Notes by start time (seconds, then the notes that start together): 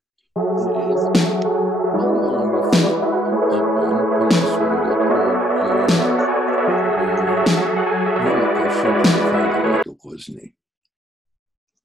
0.36 F#3 F#4 G#4 A4 E5
0.65 F#3 F#4 G#4 A4 G#5
0.75 F#3 F#4 G#4 A4 E5
0.95 F#3 F#4 G#4 A4 C#5
1.05 F#3 F#4 G#4 A4 E5
1.15 F#3 F#4 G#4 A4 E5, snare
1.25 F#3 F#4 G#4 A4 E5
1.44 F#3 F#4 G#4 A4 F#5
1.54 F#3 F#4 G#4 A4 G#5
1.74 F#3 F#4 G#4 A4 E5
1.84 F#3 F#4 G#4 A4 E5
1.94 G#3 E4 F#4 B4 D5
2.23 G#3 E4 F#4 B4 F#5
2.33 G#3 E4 F#4 B4 D5
2.53 G#3 E4 F#4 B4 C#5
2.63 G#3 E4 F#4 B4 D5
2.73 G#3 E4 F#4 B4 D5, snare
2.83 G#3 E4 F#4 B4 D5
3.02 G#3 E4 F#4 B4 E5
3.12 G#3 E4 F#4 B4 F#5
3.32 A3 E4 G#4 B4 C#5
3.42 A3 E4 G#4 B4 C#5
3.52 A3 E4 G#4 B4 C#5
3.81 A3 E4 G#4 B4 F#5
3.91 A3 E4 G#4 B4 C#5
4.11 A3 E4 G#4 B4 C#5
4.21 A3 E4 G#4 B4 C#5
4.31 A3 E4 G#4 B4 C#5, snare
4.40 A3 E4 G#4 B4 C#5
4.60 A3 E4 G#4 B4 E5
4.70 A3 E4 G#4 B4 F#5
4.90 A3 E4 G#4 B4 C#5
5.00 A3 E4 G#4 B4 C#5
5.09 B3 F#4 A4 C#5 D5 E5
5.39 B3 F#4 A4 C#5 D5 G#5
5.49 B3 F#4 A4 C#5 D5 E5
5.69 B3 F#4 A4 C#5 D5 E5
5.79 B3 F#4 A4 C#5 D5 E5
5.88 B3 F#4 A4 C#5 D5 E5, snare
5.98 B3 F#4 A4 C#5 D5 E5
6.18 B3 F#4 A4 C#5 D5 F#5
6.28 B3 F#4 A4 C#5 D5 G#5
6.48 B3 F#4 A4 C#5 D5 E5
6.58 B3 F#4 A4 C#5 D5 E5
6.67 F#3 F#4 G#4 A4 E5
6.97 F#3 F#4 G#4 A4 G#5
7.07 F#3 F#4 G#4 A4 E5
7.27 F#3 F#4 G#4 A4 C#5
7.37 F#3 F#4 G#4 A4 E5
7.46 F#3 F#4 G#4 A4 E5, snare
7.57 F#3 F#4 G#4 A4 E5
7.76 F#3 F#4 G#4 A4 F#5
7.86 F#3 F#4 G#4 A4 G#5
8.06 F#3 F#4 G#4 A4 E5
8.16 F#3 F#4 G#4 A4 E5
8.25 G#3 E4 F#4 B4 D5
8.55 G#3 E4 F#4 B4 F#5
8.65 G#3 E4 F#4 B4 D5
8.85 G#3 E4 F#4 B4 C#5
8.94 G#3 E4 F#4 B4 D5
9.04 G#3 E4 F#4 B4 D5, snare
9.14 G#3 E4 F#4 B4 D5
9.34 G#3 E4 F#4 B4 E5
9.44 G#3 E4 F#4 B4 F#5
9.64 A3 E4 G#4 B4 C#5
9.73 A3 E4 G#4 B4 C#5